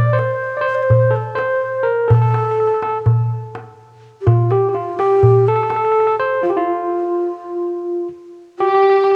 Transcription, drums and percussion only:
0.19 darbuka tek
0.90 darbuka dum
1.38 darbuka tek
2.10 darbuka dum
2.34 darbuka tek
2.83 darbuka tek
3.06 darbuka dum
3.55 darbuka tek
4.27 darbuka dum
4.51 darbuka tek
4.99 darbuka tek
5.23 darbuka dum
5.70 darbuka tek

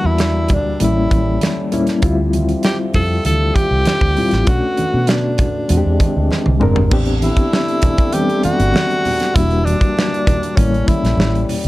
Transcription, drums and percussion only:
0.18 snare, closed hi-hat
0.48 kick, closed hi-hat, muted conga, low conga
0.80 closed hi-hat, muted conga, high conga
1.11 kick, closed hi-hat, muted conga, high conga
1.41 snare, closed hi-hat, high conga
1.72 closed hi-hat, low conga
1.87 snare, closed hi-hat
2.02 kick, closed hi-hat, muted conga
2.33 closed hi-hat, muted conga, high conga
2.49 closed hi-hat
2.63 snare, closed hi-hat
2.94 kick, open hi-hat, low conga
3.25 closed hi-hat, muted conga, high conga
3.56 kick, closed hi-hat, muted conga, high conga
3.85 snare, closed hi-hat, muted conga, high conga
4.01 kick
4.17 open hi-hat, low conga
4.31 snare, closed hi-hat
4.47 kick, closed hi-hat, muted conga
4.77 closed hi-hat, muted conga, high conga
5.07 snare, closed hi-hat
5.38 kick, closed hi-hat, muted conga, low conga
5.69 closed hi-hat, high conga, low conga
6.00 kick, closed hi-hat, muted conga, high conga
6.31 snare, muted conga, high conga
6.46 high tom
6.61 mid tom, low conga
6.76 floor tom
6.91 kick, crash, muted conga
7.05 closed hi-hat
7.22 closed hi-hat, muted conga, high conga
7.37 kick, closed hi-hat
7.53 snare, muted conga
7.68 closed hi-hat
7.82 kick, closed hi-hat, high conga, low conga
7.98 kick, closed hi-hat
8.12 closed hi-hat, muted conga, high conga
8.29 closed hi-hat
8.43 closed hi-hat, muted conga, high conga
8.60 closed hi-hat
8.74 snare, muted conga, high conga
8.90 closed hi-hat
9.05 open hi-hat, muted conga, low conga
9.20 snare, closed hi-hat
9.36 kick, closed hi-hat, muted conga
9.50 closed hi-hat
9.66 closed hi-hat, muted conga, high conga
9.81 kick, closed hi-hat
9.97 snare, muted conga
10.14 closed hi-hat
10.27 kick, closed hi-hat, high conga, low conga
10.43 closed hi-hat
10.57 kick, closed hi-hat, high conga
10.74 closed hi-hat
10.88 kick, closed hi-hat, muted conga, high conga
11.05 snare, closed hi-hat
11.17 snare, high conga
11.35 closed hi-hat
11.49 open hi-hat, low conga
11.64 closed hi-hat

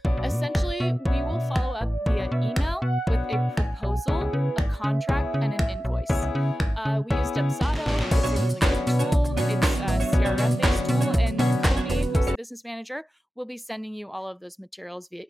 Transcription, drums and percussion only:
0.05 kick
0.55 finger snap, kick
1.06 kick
1.56 finger snap, kick
2.06 kick
2.56 finger snap, kick
3.07 kick
3.57 finger snap, kick
4.08 kick
4.58 finger snap, kick
5.09 kick
5.59 finger snap, kick
6.10 kick
6.60 finger snap, kick
7.11 kick
7.61 kick, snare
7.74 snare
7.86 snare
7.99 snare
8.11 kick, closed hi-hat, crash, shaker
8.24 shaker
8.36 open hi-hat, shaker
8.49 shaker
8.62 kick, snare, clap, closed hi-hat, shaker
8.74 shaker
8.87 open hi-hat, shaker
9.00 shaker
9.12 kick, closed hi-hat, shaker
9.25 shaker
9.37 open hi-hat, shaker
9.50 shaker
9.62 kick, snare, clap, closed hi-hat, shaker
9.75 shaker
9.88 open hi-hat, shaker
10.00 shaker
10.13 kick, closed hi-hat, shaker
10.26 shaker
10.38 open hi-hat, shaker
10.51 shaker
10.63 kick, snare, clap, closed hi-hat, shaker
10.76 shaker
10.89 open hi-hat, shaker
11.01 shaker
11.14 kick, closed hi-hat, shaker
11.27 shaker
11.39 open hi-hat, shaker
11.52 shaker
11.64 kick, snare, clap, closed hi-hat, shaker
11.77 shaker
11.90 open hi-hat, shaker
12.02 shaker
12.15 kick, closed hi-hat, shaker
12.27 shaker

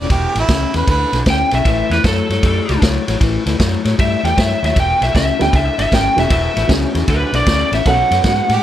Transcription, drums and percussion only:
0.10 kick, snare, ride
0.35 snare, ride
0.49 kick, snare, ride
0.74 snare, ride
0.87 kick, snare, ride
1.13 snare, ride
1.26 kick, snare, ride
1.51 snare, ride
1.65 kick, snare, ride
1.91 snare, ride
2.04 kick, snare, ride
2.30 snare, ride
2.43 kick, snare, ride
2.69 snare, ride
2.82 kick, snare, ride
3.08 snare, ride
3.21 kick, snare, ride
3.46 snare, ride
3.60 kick, snare, ride
3.85 snare, ride
3.99 kick, snare, ride
4.25 snare, ride
4.38 kick, snare, ride
4.64 snare, ride
4.76 kick, snare, ride
5.02 snare, ride
5.15 kick, snare, ride
5.41 snare, ride
5.53 kick, snare, ride
5.79 snare, ride
5.92 kick, snare, ride
6.18 snare, ride
6.30 kick, snare, ride
6.57 snare, ride
6.69 kick, snare, ride
6.95 snare, ride
7.08 kick, snare, ride
7.33 snare, ride
7.46 kick, snare, ride
7.73 snare, ride
7.86 kick, snare, ride
8.11 snare, ride
8.24 kick, snare, ride
8.49 snare, ride

